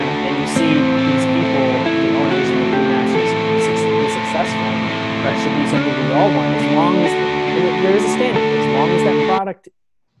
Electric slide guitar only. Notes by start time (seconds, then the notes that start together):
0.56 C4
1.86 E4
2.31 F#4
2.73 G4
3.15 A4
5.77 D4
7.06 F#4
8.36 A4